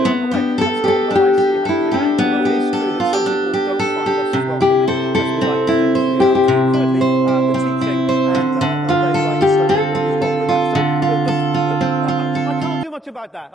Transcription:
<<
  \new Staff \with { instrumentName = "Nylon-string guitar" } { \time 4/4 \key c \major \tempo 4 = 112 r8 d'8 a'8 a'8 g'4 e'8 d'8~ | d'4. r2 r8 | r8 g'8 a'8 a'4 e'4 g'16 g'16~ | g'4.~ g'16 r2 r16 |
r8 f'4 g'8 a'2~ | a'2. r4 | }
  \new Staff \with { instrumentName = "Steel-string acoustic guitar" } { \time 4/4 \key c \major b8 g'8 a'8 g'8 d'8 g'8 a'8 g'8 | b8 g'8 a'8 f'16 g'16 d'8 g'8 a'8 g'8 | c8 e'8 c''8 e'8 c'8 e'8 c''8 e'8 | c8 e'8 c''8 e'8 c'8 e'8 c''8 d8 |
d8 f'8 a'8 f'8 c'8 f'8 a'8 f'8 | d8 f'8 a'8 f'8 c'8 f'8 a'8 f'8 | }
>>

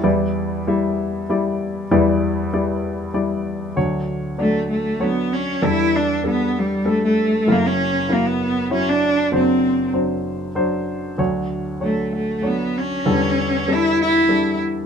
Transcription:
<<
  \new Staff \with { instrumentName = "Grand piano" } { \time 3/4 \key d \major \tempo 4 = 97 <g e' d''>4 <g e' e''>4 <g e' d''>4 | <g e' d''>4 <g e' d''>4 <g e' d''>4 | <fis d' cis''>4 <fis d' d''>4 <fis d' cis''>4 | <g d' a'>4 <g d' a'>4 <g d' a'>4 |
<fis e' ais'>4 <fis e' ais'>4 <fis e' cis''>4 | <fis d' c''>4 <fis d' c''>4 <fis d' c''>4 | <fis d' cis''>4 <fis d' cis''>4 <fis d' cis''>4 | <d g a'>4 <g d' a'>4 <g d' a'>4 | }
  \new Staff \with { instrumentName = "Grand piano" } { \clef bass \time 3/4 \key d \major <e, e>2. | <e, e>2. | <d, d>2. | <e, e>2. |
<fis,, fis,>2. | <fis,, fis,>2. | <d, d>2. | <e, e>2. | }
  \new Staff \with { instrumentName = "Cello" } { \time 3/4 \key d \major r2. | r2. | r4 a8 a8 b8 cis'8 | e'8 d'8 b8 g8 a16 a8. |
ais16 cis'8. ais16 b8. cis'16 d'8. | c'4 r2 | r4 a8 a8 b8 cis'8~ | cis'4 e'8 e'4 r8 | }
>>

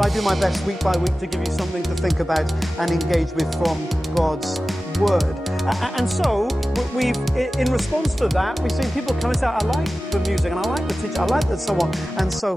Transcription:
<<
  \new Staff \with { instrumentName = "Analog synth pad" } { \time 4/4 \key ees \minor \tempo 4 = 116 << { <ees' f' bes' f''>1~ | <ees' f' bes' f''>1 | <des' bes' ees''>1 | <aes' des''>1 |
<bes ees' ges' ees''>1~ | <bes ees' ges' ees''>1 | } \\ { ges'1~ | ges'1~ | ges'1 | f'1~ |
f'1~ | f'1 | } >> }
  \new Staff \with { instrumentName = "Analog synth bass" } { \clef bass \time 4/4 \key ees \minor ees,16 r16 ees,16 ees,16 ees,16 r16 ees,16 ees,16 des,16 r16 ees,16 ees,16 ees,16 r16 ees,16 ees,16 | ees,16 r16 ees,16 ees,16 ees,16 r16 ees,16 ees,16 des,16 r16 ees,16 ees,16 ees,16 r16 ees,16 ees,16 | ges,16 r16 ges,16 ges,16 ges,16 r16 ges,16 ges,16 ees,16 r16 ges,16 ges,16 ges,16 r16 ges,16 ges,16 | des,16 r16 des,16 des,16 des,16 r16 des,16 des,16 des,16 r16 des,16 des,16 aes,,16 r16 aes,,16 des,16 |
ees,16 r16 ees,16 ees,16 ees,16 r16 ees,16 ees,16 des,16 r16 ees,16 ees,16 ees,16 r16 ees,16 ees,16 | ees,16 r16 ees,16 ees,16 ees,16 r16 ees,16 ees,16 des,16 r16 ees,16 ees,16 ees,16 r16 ees,16 ees,16 | }
  \new DrumStaff \with { instrumentName = "Drums" } \drummode { \time 4/4 <cymc hh bd>8 hh16 hh16 <hh sn>8 hh16 hh16 <hh bd>8 hh16 hh16 <hh sn>8 hh16 hh16 | <hh bd>8 hh16 hh16 <hh sn>8 hh16 hh16 <hh bd>8 hh16 hh16 <hh sn>8 <hh bd>16 hh16 | <hh bd>8 hh16 hh16 <hh sn>8 hh16 hh16 <hh bd>8 hh16 hh16 <hh sn>8 hh16 hh16 | <hh bd>8 hh16 hh16 <hh sn>8 hh16 hh16 <hh bd>8 hh16 hh16 <hh sn>8 <hh bd>16 hh16 |
<hh bd>8 hh16 hh16 <hh sn>8 hh16 hh16 <hh bd>8 hh16 hh16 <hh sn>8 hh16 hh16 | <hh bd>8 hh16 hh16 <hh sn>8 hh16 hh16 <hh bd>8 hh16 hh16 <hh sn>8 <hh bd>16 hh16 | }
>>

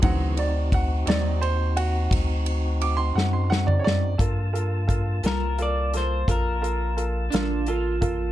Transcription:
<<
  \new Staff \with { instrumentName = "Clean electric guitar" } { \time 12/8 \key g \minor \tempo 4. = 58 r1. | r4. bes'8 d''8 c''8 bes'4 r2 | }
  \new Staff \with { instrumentName = "Upright piano" } { \time 12/8 \key g \minor <fis c' ees' fis''>8 d''8 fis''8 <fis c' ees' d''>8 c''8 fis'8 r4 d'''16 c'''16 fis''16 c'''16 fis''16 d''16 <cis'' d''>8 | <f' a' bes'>8 <f' a' bes'>8 <f' a' bes'>8 <f' a' bes'>8 <f' a' bes'>8 <f' a' bes'>8 <f' a' bes'>8 <f' a' bes'>8 <f' a' bes'>8 <f' a' bes'>8 <f' a' bes'>8 <f' a' bes'>8 | }
  \new Staff \with { instrumentName = "Electric slide guitar" } { \time 12/8 \key g \minor r1. | r1 r8 d'8 f'4 | }
  \new Staff \with { instrumentName = "Tonewheel organ" } { \time 12/8 \key g \minor <cis e fis'>8 <c' ees' fis'>1~ <c' ees' fis'>4. | <bes f' a''>1. | }
  \new Staff \with { instrumentName = "Sub bass" } { \clef bass \time 12/8 \key g \minor d,4. ees,4. d,4. fis,4. | g,4. c,4. bes,,4. a,,4. | }
  \new DrumStaff \with { instrumentName = "Drums" } \drummode { \time 12/8 <bd cymr>8 cymr8 <bd cymr>8 <cymr sn>8 cymr8 cymr8 <bd cymr sn>8 cymr8 cymr8 sn8 sn16 toml16 sn8 | <hh bd>8 hh8 <hh bd>8 <hh sn>8 hh8 <hh sn>8 <hh bd>8 hh8 hh8 <hh sn>8 hh8 <hh bd>8 | }
>>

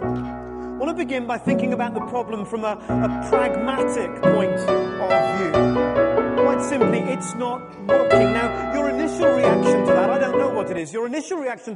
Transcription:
<<
  \new Staff \with { instrumentName = "Upright piano" } { \time 6/8 \key b \minor \tempo 4. = 45 << { r2 <fis'' a'' cis'''>4 | r8 cis'8 d'8 e'8 fis'8 g''8 | fis'16 d'16 e'16 cis'16 d'8 d'4~ d'16 e'16 | g'4~ g'16 e'16 fis'16 d'16 e'8 d'8 | } \\ { fis'2~ fis'8 r8 | r8 a'8 b'8 cis''8 d''8 e''8 | d''16 b'16 cis''16 a'16 b'8 a'4~ a'16 cis''16 | e''4~ e''16 cis''16 d''16 b'16 cis''8 b'8 | } >> }
  \new Staff \with { instrumentName = "Upright piano" } { \clef bass \time 6/8 \key b \minor b,,4. <fis a cis'>4. | b,,4. <fis d'>4. | b,,4. <e fis>4. | b,,4. <e g b>4. | }
>>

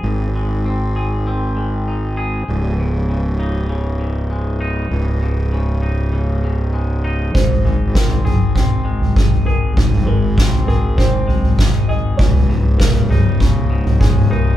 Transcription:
<<
  \new Staff \with { instrumentName = "Felt piano" } { \time 4/4 \key aes \mixolydian \tempo 4 = 99 r1 | r1 | r1 | c''4 bes'8 aes'4 r8 aes'8 bes'8~ |
bes'8 bes'4 bes'8 c''4 r8 ees''8 | des''4 bes'8 aes'4 r8 aes'8 bes'8 | }
  \new Staff \with { instrumentName = "Clean electric guitar" } { \clef bass \time 4/4 \key aes \mixolydian <aes, aes c' ees' aes'>8 aes8 c'8 aes'8 c'8 aes8 ees'8 aes'8 | des,8 aes,8 des8 ees'8 des8 aes,8 aes8 ees'8 | des,8 aes,8 des8 ees'8 des8 aes,8 aes8 ees'8 | aes,8 aes8 c'8 aes'8 c'8 aes8 ees'8 aes'8 |
aes,8 aes8 c'8 aes'8 c'8 aes8 ees'8 aes'8 | des,8 aes,8 des8 ees'8 des8 aes,8 aes8 ees'8 | }
  \new Staff \with { instrumentName = "Fingered electric bass" } { \clef bass \time 4/4 \key aes \mixolydian aes,,1 | des,,1 | des,,1 | aes,,1 |
aes,,1 | des,,1 | }
  \new DrumStaff \with { instrumentName = "Drums" } \drummode { \time 4/4 r4 r4 r4 r4 | r4 r4 r4 r4 | r4 r4 r4 r4 | <bd tomfh>16 tomfh16 tomfh8 <bd sn>16 tomfh16 <tomfh toml>8 <bd tomfh>8. tomfh16 <bd toml>16 tomfh16 tomfh8 |
<bd tomfh>16 <tomfh toml>8. <bd sn>16 tomfh16 tomfh8 <bd tomfh>8 tomfh16 tomfh16 <bd sn toml>8 tomfh8 | <bd tomfh>16 tomfh16 tomfh8 <bd sn>16 tomfh16 <tomfh toml>8 <bd tomfh>8. tomfh16 <bd toml>16 tomfh16 tomfh8 | }
>>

